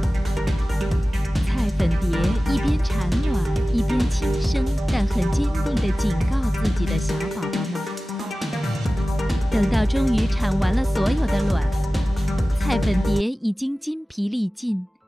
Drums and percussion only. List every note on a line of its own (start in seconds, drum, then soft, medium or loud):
0.03 kick loud
0.03 closed hi-hat medium
0.03 ride medium
0.14 snare soft
0.14 closed hi-hat medium
0.25 cross-stick medium
0.25 snare loud
0.25 closed hi-hat medium
0.25 open hi-hat loud
0.37 closed hi-hat medium
0.47 kick loud
0.47 snare loud
0.47 closed hi-hat medium
0.47 ride medium
0.58 snare medium
0.58 closed hi-hat medium
0.69 open hi-hat loud
0.69 open hi-hat medium
0.80 cross-stick medium
0.80 snare medium
0.80 closed hi-hat medium
0.91 kick loud
0.91 closed hi-hat loud
0.91 closed hi-hat medium
0.91 ride medium
1.03 closed hi-hat medium
1.13 snare medium
1.13 closed hi-hat medium
1.13 open hi-hat loud
1.25 closed hi-hat medium
1.35 kick loud
1.35 cross-stick medium
1.35 snare loud
1.35 closed hi-hat medium
1.35 ride medium
1.47 closed hi-hat medium
1.58 snare medium
1.58 closed hi-hat medium
1.58 open hi-hat loud
1.69 closed hi-hat soft
1.69 closed hi-hat medium
1.79 kick loud
1.79 cross-stick medium
1.79 closed hi-hat medium
1.79 ride medium
1.91 snare soft
1.91 closed hi-hat medium
2.02 closed hi-hat medium
2.02 open hi-hat loud
2.13 closed hi-hat medium
2.24 kick loud
2.24 snare loud
2.24 closed hi-hat medium
2.24 ride medium
2.35 cross-stick medium
2.35 closed hi-hat medium
2.46 closed hi-hat medium
2.46 open hi-hat loud
2.57 closed hi-hat medium
2.57 closed hi-hat soft
2.68 kick loud
2.68 closed hi-hat medium
2.68 ride medium
2.79 closed hi-hat medium
2.90 cross-stick medium
2.90 closed hi-hat medium
2.90 open hi-hat loud
3.01 closed hi-hat medium
3.01 closed hi-hat soft
3.12 kick loud
3.12 snare loud
3.12 closed hi-hat medium
3.12 ride medium
3.23 closed hi-hat soft
3.34 closed hi-hat medium
3.34 open hi-hat loud
3.45 cross-stick medium
3.45 closed hi-hat medium
3.45 closed hi-hat soft
3.56 kick loud
3.56 closed hi-hat medium
3.56 ride medium
3.67 snare soft
3.67 closed hi-hat medium
3.77 closed hi-hat medium
3.77 open hi-hat loud
3.90 closed hi-hat medium
4.00 kick loud
4.00 cross-stick medium
4.00 snare loud
4.00 closed hi-hat medium
4.00 ride medium
4.11 snare soft
4.11 closed hi-hat soft
4.22 open hi-hat medium
4.22 open hi-hat loud
4.34 snare medium
4.34 closed hi-hat medium
4.44 kick loud
4.44 closed hi-hat medium
4.44 ride medium
4.56 cross-stick medium
4.56 closed hi-hat medium
4.66 snare medium
4.66 closed hi-hat medium
4.66 open hi-hat loud
4.78 closed hi-hat medium
4.88 kick loud
4.88 snare loud
4.88 closed hi-hat medium
4.88 ride medium
5.00 closed hi-hat medium
5.11 cross-stick medium
5.11 snare medium
5.11 closed hi-hat medium
5.11 open hi-hat loud
5.22 closed hi-hat soft
5.22 closed hi-hat medium
5.32 kick loud
5.32 closed hi-hat loud
5.32 closed hi-hat medium
5.32 ride medium
5.44 snare soft
5.44 closed hi-hat medium
5.55 closed hi-hat medium
5.55 open hi-hat loud
5.66 cross-stick medium
5.66 closed hi-hat medium
5.76 kick loud
5.76 snare loud
5.76 closed hi-hat medium
5.76 ride medium
5.88 closed hi-hat medium
5.99 closed hi-hat medium
5.99 open hi-hat loud
6.10 closed hi-hat soft
6.10 closed hi-hat medium
6.21 kick loud
6.21 cross-stick medium
6.21 closed hi-hat medium
6.21 closed hi-hat loud
6.21 ride medium
6.32 closed hi-hat medium
6.43 closed hi-hat medium
6.43 open hi-hat loud
6.54 closed hi-hat medium
6.54 closed hi-hat soft
6.64 kick loud
6.64 snare loud
6.64 closed hi-hat medium
6.64 ride medium
6.76 cross-stick medium
6.76 closed hi-hat medium
6.86 snare loud
6.86 closed hi-hat medium
6.86 open hi-hat loud
6.98 closed hi-hat soft
6.98 closed hi-hat medium
7.09 snare loud
7.09 closed hi-hat medium
7.09 ride medium
7.21 snare soft
7.21 closed hi-hat medium
7.31 cross-stick medium
7.31 closed hi-hat medium
7.31 open hi-hat loud
7.43 closed hi-hat medium
7.53 snare loud
7.53 closed hi-hat medium
7.53 ride medium
7.65 snare soft
7.65 closed hi-hat medium
7.75 open hi-hat loud
7.75 open hi-hat medium
7.86 cross-stick medium
7.86 snare medium
7.86 closed hi-hat medium
7.97 closed hi-hat medium
7.97 closed hi-hat loud
7.97 ride medium
8.09 closed hi-hat medium
8.19 snare medium
8.19 closed hi-hat medium
8.19 open hi-hat loud
8.19 high tom medium
8.31 closed hi-hat medium
8.41 cross-stick medium
8.41 snare loud
8.41 closed hi-hat medium
8.41 mid tom medium
8.41 ride medium
8.53 snare loud
8.53 closed hi-hat medium
8.53 mid tom medium
8.63 snare medium
8.63 closed hi-hat medium
8.63 mid tom medium
8.63 open hi-hat loud
8.74 closed hi-hat soft
8.74 closed hi-hat medium
8.74 mid tom medium
8.85 kick loud
8.85 cross-stick medium
8.85 closed hi-hat loud
8.85 closed hi-hat medium
8.85 ride medium
8.97 snare soft
8.97 closed hi-hat medium
9.07 closed hi-hat medium
9.07 open hi-hat loud
9.19 closed hi-hat medium
9.29 kick loud
9.29 snare loud
9.29 closed hi-hat medium
9.29 ride medium
9.41 cross-stick medium
9.41 closed hi-hat medium
9.52 closed hi-hat medium
9.52 open hi-hat loud
9.62 closed hi-hat soft
9.62 closed hi-hat medium
9.74 kick loud
9.74 closed hi-hat medium
9.74 ride medium
9.85 closed hi-hat medium
9.95 cross-stick medium
9.95 closed hi-hat medium
9.95 open hi-hat loud
10.07 closed hi-hat soft
10.07 closed hi-hat medium
10.18 kick loud
10.18 snare loud
10.18 closed hi-hat medium
10.18 ride medium
10.29 closed hi-hat medium
10.40 closed hi-hat medium
10.40 open hi-hat loud
10.51 cross-stick medium
10.51 closed hi-hat soft
10.51 closed hi-hat medium
10.62 kick loud
10.62 closed hi-hat medium
10.62 closed hi-hat loud
10.62 ride medium
10.73 snare soft
10.73 closed hi-hat medium
10.84 closed hi-hat medium
10.84 open hi-hat loud
10.95 closed hi-hat medium
11.06 kick loud
11.06 cross-stick medium
11.06 snare loud
11.06 closed hi-hat medium
11.06 ride medium
11.17 snare medium
11.17 closed hi-hat medium
11.28 open hi-hat loud
11.28 open hi-hat medium
11.39 snare medium
11.39 closed hi-hat medium
11.50 kick loud
11.50 closed hi-hat medium
11.50 ride medium
11.62 cross-stick medium
11.62 closed hi-hat medium
11.72 snare medium
11.72 closed hi-hat medium
11.72 open hi-hat loud
11.84 closed hi-hat medium
11.94 kick loud
11.94 snare loud
11.94 closed hi-hat medium
11.94 ride medium
12.06 closed hi-hat medium
12.16 cross-stick medium
12.16 snare medium
12.16 closed hi-hat medium
12.16 open hi-hat loud
12.28 closed hi-hat soft
12.28 closed hi-hat medium
12.38 kick loud
12.38 closed hi-hat medium
12.38 ride medium
12.50 snare soft
12.50 closed hi-hat medium
12.60 closed hi-hat medium
12.60 open hi-hat loud
12.72 cross-stick medium
12.72 closed hi-hat medium
12.83 kick loud
12.83 snare loud
12.83 closed hi-hat medium
12.83 ride medium
12.94 closed hi-hat medium
13.05 closed hi-hat medium
13.05 open hi-hat loud
13.16 closed hi-hat soft
13.16 closed hi-hat medium